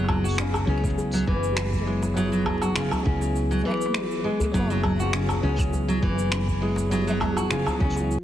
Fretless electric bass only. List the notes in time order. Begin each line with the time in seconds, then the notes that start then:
Already playing: F#1
0.67 C#2
1.27 F#1
3.06 C#2
4.54 F#1
5.43 C#2
6.03 F#1
7.81 C#2